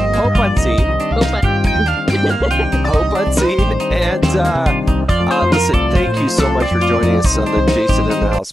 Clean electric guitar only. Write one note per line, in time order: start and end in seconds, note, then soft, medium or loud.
0.13 0.26 A#3 medium
0.35 0.47 F4 medium
0.57 0.69 D#4 medium
0.79 0.91 D#4 medium
1.00 1.12 D4 medium
1.22 1.34 D#4 medium
1.44 1.56 G4 medium
1.65 1.77 D#4 medium
1.86 1.98 D4 medium
2.08 2.20 C4 medium
2.30 2.42 A#3 medium
2.51 2.63 F4 medium
2.72 2.85 D#4 medium
2.93 3.06 D#4 medium
3.15 3.27 D4 medium
3.37 3.49 D#4 medium
3.58 3.71 G4 medium
3.80 3.92 D#4 medium
4.01 4.14 D4 medium
4.23 4.35 C4 medium
4.45 4.57 A#3 medium
4.66 4.78 F4 medium
4.88 5.00 D#4 medium
5.09 5.21 F4 medium
5.31 5.43 D#4 medium
5.53 5.65 F4 medium
5.74 5.86 A4 medium
5.95 6.07 F4 medium
6.17 6.29 D#4 medium
6.38 6.50 D4 medium
6.60 6.72 C4 medium
6.82 6.94 F4 medium
7.03 7.15 D#4 medium
7.25 7.37 D#4 medium
7.46 7.58 D4 medium
7.68 7.80 D#4 medium
7.89 8.01 G4 medium
8.10 8.22 D#4 medium
8.32 8.38 D4 medium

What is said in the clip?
Hope Unseen. Hope I, Hope Unseen. And uh, uh, listen, thank you so much for joining us on the Jason in the House